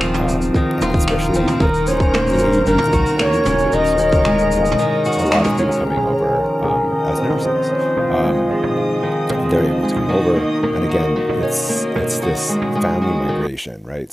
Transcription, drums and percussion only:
0.01 finger snap medium
0.01 shaker medium
0.14 mid tom medium
0.14 shaker soft
0.29 shaker medium
0.42 shaker medium
0.54 kick medium
0.54 shaker medium
0.82 mid tom medium
0.82 shaker medium
0.94 kick medium
0.94 shaker soft
1.08 finger snap medium
1.08 shaker medium
1.22 shaker soft
1.34 shaker medium
1.48 mid tom medium
1.48 shaker medium
1.60 kick loud
1.60 shaker soft
1.74 shaker soft
1.87 shaker medium
2.00 kick loud
2.00 shaker soft
2.13 finger snap medium
2.13 mid tom medium
2.13 shaker soft
2.27 shaker soft
2.29 shaker soft
2.31 shaker soft
2.33 shaker soft
2.35 shaker soft
2.37 shaker soft
2.37 shaker medium
2.53 shaker soft
2.66 shaker soft
2.78 mid tom medium
2.93 kick medium
2.93 shaker medium
3.06 shaker soft
3.19 finger snap medium
3.19 shaker soft
3.33 shaker soft
3.45 mid tom medium
3.45 shaker medium
3.59 shaker soft
3.72 shaker soft
3.86 shaker soft
3.98 shaker medium
4.12 kick loud
4.12 shaker soft
4.25 finger snap medium
4.25 shaker medium
4.39 shaker soft
4.52 shaker medium
4.65 shaker medium
4.71 mid tom medium
4.78 shaker medium
5.05 shaker medium
5.12 shaker medium
5.19 shaker medium
5.26 shaker soft
5.32 finger snap medium
5.32 shaker medium
5.44 mid tom medium
5.44 shaker soft
5.57 shaker medium
5.72 shaker medium
5.84 shaker soft
5.97 mid tom medium
6.11 shaker medium
6.23 shaker soft
6.37 shaker soft
6.51 shaker soft
6.63 mid tom medium
6.63 shaker medium
6.77 shaker soft
6.84 shaker soft
6.91 shaker soft
6.97 shaker soft
7.17 shaker medium
7.30 mid tom medium
7.43 shaker medium
7.57 shaker soft
7.70 shaker medium
7.84 shaker soft
7.97 mid tom medium
7.97 shaker medium
8.11 shaker soft
8.24 shaker medium
8.38 shaker soft
8.50 shaker soft
8.63 mid tom medium
8.63 shaker soft
8.77 shaker medium
8.91 shaker soft
9.30 mid tom medium
9.30 shaker medium
9.43 shaker soft
9.55 shaker soft
9.70 shaker soft
9.83 shaker medium
9.96 mid tom medium
10.15 shaker soft
10.19 shaker soft
10.23 shaker soft
10.28 shaker soft
10.33 shaker soft
10.37 shaker medium
10.40 shaker medium
10.42 shaker soft
10.44 shaker soft
10.63 mid tom medium
10.63 shaker soft
10.63 shaker medium
10.76 shaker soft
10.90 shaker medium
11.02 shaker soft
11.16 shaker medium
11.29 mid tom medium
11.43 shaker medium
11.57 shaker soft
11.70 shaker medium
11.82 shaker soft
11.95 mid tom medium
11.95 shaker medium
12.10 shaker soft
12.22 shaker medium
12.36 shaker soft
12.39 shaker soft
12.43 shaker soft
12.46 shaker soft
12.49 shaker soft
12.49 shaker medium
12.52 shaker soft
12.59 shaker soft
12.61 mid tom medium
12.61 shaker soft
12.75 shaker soft
12.88 shaker soft
13.02 shaker medium
13.15 shaker soft

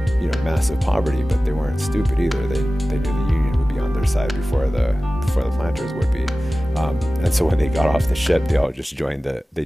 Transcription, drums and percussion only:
0.07 kick loud
0.07 closed hi-hat medium
0.33 finger snap loud
0.57 kick medium
0.57 closed hi-hat medium
0.81 kick medium
0.81 closed hi-hat medium
1.06 closed hi-hat medium
1.31 kick loud
1.31 closed hi-hat medium
1.80 closed hi-hat medium
2.05 kick loud
2.05 closed hi-hat medium
2.31 finger snap loud
2.55 closed hi-hat medium
2.80 closed hi-hat medium
3.05 closed hi-hat medium
3.29 kick loud
3.54 kick medium
4.04 kick loud
4.30 finger snap loud
4.53 kick medium
4.78 kick medium
5.28 kick loud
5.28 closed hi-hat medium
5.77 closed hi-hat medium
6.02 kick loud
6.02 closed hi-hat medium
6.28 finger snap loud
6.52 closed hi-hat medium
6.76 closed hi-hat medium
7.01 closed hi-hat medium
7.26 kick loud
7.26 closed hi-hat medium
7.51 kick medium
7.75 closed hi-hat medium
8.00 kick loud
8.00 closed hi-hat medium
8.26 finger snap loud
8.50 kick medium
8.50 closed hi-hat medium

